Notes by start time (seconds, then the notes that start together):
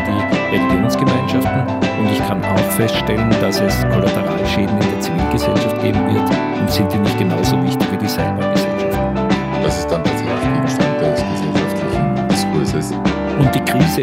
Already playing: E2 G2 C3 A#3
0.07 C5
0.16 C5 E5 A5, snare
0.31 C2 C3 E3 G3 A3 C4 E4 C5 D5 E5 F#5, snare, hi-hat pedal
0.45 E5
0.54 C3 A3 C4 E4 C5 E5 G5, snare
0.58 C5
0.69 E2 C3 G3 C5 E5 G5, kick, snare
0.83 D5
0.91 C5 E5 F#5, snare
0.95 C5
1.06 G2 C3 E3 G3 A3 C4 E4 C5 E5 G5, snare, hi-hat pedal
1.29 C3 A3 C4 E4 C5 E5 G5, snare
1.43 G2 A2 C3 A#3 C5 E5 F#5, kick, snare
1.66 C5 E5 A5, snare
1.81 A2 C3 E3 G3 A3 C4 E4 C5 E5 G5, snare, hi-hat pedal
2.04 C3 A3 C4 E4 C5 E5 F#5, snare
2.18 G1 G2 D3 B4 D5 G5, kick, snare
2.41 B4 D5 E5 A5, snare
2.56 D2 G2 D3 E3 G3 B3 G4 B4 D5 G5, snare, hi-hat pedal
2.68 E5
2.78 G2 E3 B3 G4 B4 D5 F#5, snare
2.94 C2 G2 D3 F3 B4 D5 E5 A5, kick, snare
3.05 D5
3.16 B4 D5 E5 G5, snare
3.31 G1 G2 D3 E3 G3 B3 G4 B4 D5 G5, snare, hi-hat pedal
3.43 E5
3.53 G2 E3 B3 G4 B4 D5 G5, snare
3.68 B1 G2 D3 B4 D5 E5 F#5, kick, snare
3.81 D5
3.90 B4 D5 E5, snare
3.94 D5
4.05 D2 G2 D3 E3 G3 B3 G4 B4 D5 G5, snare, hi-hat pedal
4.28 G2 E3 B3 G4 B4 D5 G5, snare
4.36 snare
4.43 E2 G2 D3 F3 B4 D5 G5, kick, snare
4.65 B4 D5 G5, snare
4.80 E2 G2 D3 E3 G3 B3 G4 B4 D5 G5, snare, hi-hat pedal
5.02 G2 E3 G4 B4 D5 G5, snare
5.06 B3
5.17 D2 D3 A3 A4 D5 F#5, kick, snare
5.41 A4 D5 A5, snare
5.55 A2 D3 A3 B3 D4 F#4 A4 D5 F#5, snare, hi-hat pedal
5.78 D3 B3 D4 F#4 A4 D5 F#5, snare
5.93 G2 A2 D3 C4 A4 D5 F#5, kick, snare
6.15 A4 D5 F#5, snare
6.30 D2 D3 A3 B3 D4 E4 F#4 A4 D5 E5, snare, hi-hat pedal
6.52 D3 B3 D4 F#4 A4 D5 F#5, snare
6.68 F#2 D3 A3 A4 D5 F#5, kick, snare
6.91 A4 D5 F#5, snare
7.04 A2 D3 A3 B3 D4 F#4 A4 D5 F#5, snare, hi-hat pedal
7.27 D3 B3 D4 F#4 A4 D5 F#5, snare
7.36 snare
7.43 C3 D3 C4 A4 D5 F#5, kick, snare
7.64 A4 D5 F#5, snare
7.80 F#1 A2 D3 B3 A4 D5 F#5, snare, hi-hat pedal
8.02 D3 B3 A4 D5 F#5, snare
8.18 G1 G2 D3 B4 D5 G5, kick, snare
8.40 B4 D5 G5, snare
8.54 D2 G2 D3 E3 G3 B3 G4 B4 D5 G5, snare, hi-hat pedal
8.77 G2 E3 B3 G4 B4 D5 G5, snare
8.92 C2 G2 D3 F3 B4 D5 G5, kick, snare
9.14 A4 B4 D5 E5, snare
9.29 C#2 G2 D3 E3 G3 B3 E4 G4 B4 D5 F#5, snare, hi-hat pedal
9.51 G2 E3 B3 D4 G4 B4 D5 F#5, snare
9.60 snare
9.67 D2 D3 A3 A4 D5 F#5, kick, snare
9.90 A4 D5 E5, snare
10.04 A2 D3 A3 B3 D4 F#4 A4 D5 F#5, snare, hi-hat pedal
10.26 D3 B3 D4 F#4 A4 C5 D5 E5 A5, snare
10.35 snare
10.41 A2 C3 D3 C4 A4 C5 D5 E5 F#5, kick, snare
10.65 A4 C5 D5 E5 F#5, snare
10.79 B2 D3 A3 B3 D4 F#4 A4 D5 A5, snare, hi-hat pedal
11.02 D3 B3 D4 F#4 A4 D5 E5, snare
11.18 G1 G2 D3 G3 B3 D4, kick, snare, crash
11.40 snare
11.54 D2 G2 D3 E3 G3 B3 G4 A#4 C#5, snare, hi-hat pedal
11.58 D5
11.78 G2 E3 A#4 D5, snare
11.93 C2 G2 D3 F3 D5 F5, kick, snare
12.15 D5 F5, snare
12.30 G1 G2 D3 E3 G3 B3 G4 G5, snare, hi-hat pedal
12.53 G2 E3 B3 G4, snare
12.68 B1 G2 D3, kick, snare
12.90 G3 B3 D4, snare
13.04 D2 G2 D3 E3 G3 B3 G4 A#4 C#5, snare, hi-hat pedal
13.08 D5
13.27 G2 E3 B3 G4 A#4 D5, snare
13.42 E2 G2 D3 F3 D5 F5, kick, snare
13.65 D5 F5, snare
13.80 E2 G2 D3 E3 G3 B3 G4 G5, snare, hi-hat pedal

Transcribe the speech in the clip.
die Religionsgemeinschaften. Und ich kann auch feststellen, dass es Kollateralschäden in der Zivilgesellschaft geben wird und sind die nicht genauso wichtig wie die Seilbahngesellschaften. Ja, das ist dann tatsächlich Gegenstand des gesellschaftlichen Diskurses. Und die Krise,